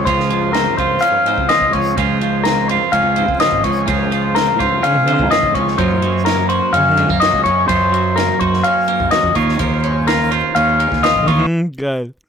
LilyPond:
<<
  \new Staff \with { instrumentName = "Clean electric guitar" } { \time 4/4 \key des \major \tempo 4 = 126 c''4 bes'8 c''8 f''4 ees''8 des''8 | c''4 bes'8 c''8 f''4 ees''8 des''8 | c''4 bes'8 c''8 f''4 ees''8 des''8 | c''4 bes'8 c''8 f''4 ees''8 des''8 |
c''4 bes'8 c''8 f''4 ees''8 des''8 | c''4 bes'8 c''8 f''4 ees''8 des''8 | }
  \new Staff \with { instrumentName = "Clean electric guitar" } { \time 4/4 \key des \major << { f'4 c'8 f'8 des'8 c'4 des'8 | f'4 c'8 f'8 des'8 c'4 des'8 | f'4 c'8 f'8 des'8 c'4 des'8 | <ges bes des' f'>4 bes8 ges'8 des'8 aes16 bes8. des'8 |
f'4 bes8 ges'8 des'8 bes4 f'8~ | f'8 des'8 f'8 f'8 des'4 f'8 f'8 | } \\ { des8 f2~ f8 f4 | des8 f2~ f8 f4 | des8 f2~ f8 f4 | ges,8 ges2~ ges8 ges4 |
ges,8 ges2~ ges8 ges8 ees8 | bes2~ bes8 bes4 ees8 | } >> }
  \new Staff \with { instrumentName = "Fingered electric bass" } { \clef bass \time 4/4 \key des \major des,4. des,8 r8. des,16 r16 des,16 des,8 | des,2 des,8. des,8 aes,,16 des,8 | des,4. des,8 r8. des,16 r16 des,16 des,8 | ges,2 ges,8. ges,8 des,16 ges,8 |
ges,4. ges,8 r8. ges,16 r16 f,16 ees,8 | ees,2 ees,8. ees,8 bes,,16 ees,8 | }
  \new DrumStaff \with { instrumentName = "Drums" } \drummode { \time 4/4 <bd cymr>16 sn16 cymr8 <cymr sn>8 <bd cymr>8 cymr8 cymr16 bd16 <cymr sn>16 bd16 <bd cymr>8 | <bd cymr>8 cymr8 <cymr sn>8 cymr8 cymr8 cymr16 bd16 <cymr sn>16 bd16 <bd cymr>8 | <bd cymr>8 cymr8 <cymr sn>8 <bd cymr>8 cymr8 cymr16 bd16 <cymr sn>16 bd16 <bd cymr>16 sn16 | <bd cymr>8 cymr8 <cymr sn>8 cymr8 cymr8 cymr16 bd16 <cymr sn>16 bd16 <bd cymr>8 |
<bd cymr>8 cymr8 <cymr sn>8 <bd cymr>16 sn16 cymr8 cymr16 bd16 <cymr sn>16 bd16 <bd cymr>16 sn16 | <bd cymr>8 cymr8 <cymr sn>8 cymr8 cymr8 cymr16 <bd sn>16 <cymr sn>16 bd16 <bd cymr>8 | }
>>